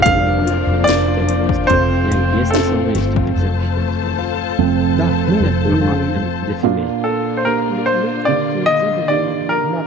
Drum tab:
HH |x-x-x-x-x-x-x-x-|----------------|----------------|
SD |----o-------o-o-|----------------|----------------|
BD |o------oo------o|----------------|----------------|